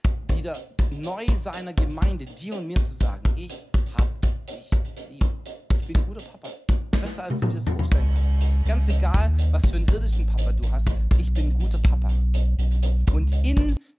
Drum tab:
CC |----------------|----------------|----------------|----------------|
HH |x-x-x-xxx-x-x-xx|x-x-x-x-x-x-x-xx|x-x-x-xxx-x-x-xx|x-x-x-x---------|
SD |----------------|----------------|----------------|--------oo------|
T1 |----------------|----------------|----------------|-----------o----|
T2 |----------------|----------------|----------------|------------o---|
FT |----------------|----------------|----------------|--------------oo|
BD |o-o---o---o---o-|o-----o-o-o---o-|o-o---o---o---o-|o-----o-o-------|

CC |x---------------|----------------|----------------|
HH |--x-x-x-x-x-x-xx|x-x-x-x-x-x-x-xx|x-x-x-xxx-x-x-xx|
SD |----------------|----------------|----------------|
T1 |----------------|----------------|----------------|
T2 |----------------|----------------|----------------|
FT |----------------|----------------|----------------|
BD |o---------o---o-|o-------o-o-----|o---------o---o-|